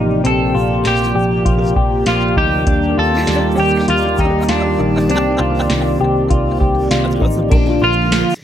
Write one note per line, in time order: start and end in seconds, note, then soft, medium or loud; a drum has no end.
0.00 0.21 A1 medium
0.00 2.63 C3 medium
0.00 2.63 F3 medium
0.00 7.48 A#3 medium
0.00 0.24 D#4 medium
0.00 7.48 G4 medium
0.00 0.21 A#4 medium
0.00 2.63 D5 medium
0.24 0.51 A#1 medium
0.24 0.55 C4 medium
0.24 0.87 A4 medium
0.24 closed hi-hat medium
0.55 0.82 A#1 medium
0.55 1.15 F4 medium
0.85 1.12 A#1 medium
0.85 1.73 G4 medium
0.85 snare medium
0.85 closed hi-hat medium
1.15 1.42 A#1 medium
1.15 1.45 G4 medium
1.45 1.72 A#1 medium
1.45 1.76 F4 medium
1.45 kick medium
1.45 closed hi-hat medium
1.76 2.03 A#1 medium
1.76 2.06 G4 medium
1.76 kick medium
2.06 2.33 A#1 medium
2.06 2.37 F4 medium
2.06 snare medium
2.06 closed hi-hat medium
2.37 2.63 D2 medium
2.37 2.67 D#4 medium
2.37 2.99 G4 medium
2.37 kick medium
2.67 2.94 D#2 medium
2.67 5.07 D#3 medium
2.67 5.07 G3 medium
2.67 2.97 D4 medium
2.67 7.48 D5 medium
2.67 kick loud
2.67 closed hi-hat medium
2.98 3.24 D#2 medium
2.98 3.57 F4 medium
2.98 3.59 A4 medium
3.27 3.54 D#2 medium
3.27 snare medium
3.27 closed hi-hat medium
3.58 3.84 D#2 medium
3.58 3.88 G4 medium
3.58 3.89 G4 medium
3.88 4.15 D#2 medium
3.88 4.19 F4 medium
3.88 4.20 F4 medium
3.88 closed hi-hat medium
4.19 4.45 D#2 medium
4.19 4.50 D#4 medium
4.19 4.48 G4 medium
4.19 kick medium
4.49 4.75 D#2 medium
4.49 5.10 D4 medium
4.49 4.79 F4 medium
4.49 snare loud
4.49 closed hi-hat medium
4.79 5.09 A#1 medium
4.79 5.09 D#3 medium
5.09 5.36 C2 medium
5.09 7.49 D#3 medium
5.09 7.49 C4 medium
5.09 5.40 C4 medium
5.09 6.88 D4 medium
5.09 closed hi-hat medium
5.39 5.66 C2 medium
5.39 6.00 F4 medium
5.70 5.97 C2 medium
5.70 snare loud
5.70 closed hi-hat medium
6.00 6.27 C2 medium
6.00 6.30 G4 medium
6.30 6.57 C2 medium
6.30 6.60 F4 medium
6.30 kick medium
6.30 closed hi-hat medium
6.60 6.88 C2 medium
6.60 6.90 G4 medium
6.60 kick medium
6.91 7.18 C2 medium
6.91 7.21 F4 medium
6.91 snare loud
6.91 closed hi-hat medium
7.21 7.48 A1 medium
7.21 7.51 D#4 medium
7.21 kick medium
7.51 7.78 A#1 loud
7.51 8.35 D3 medium
7.51 8.35 F3 medium
7.51 8.35 A#3 medium
7.51 7.82 D4 medium
7.51 8.35 F4 loud
7.51 kick loud
7.51 ride medium
7.82 8.22 A#1 medium
7.82 8.35 F4 medium
8.12 snare loud
8.12 ride medium
8.12 tambourine medium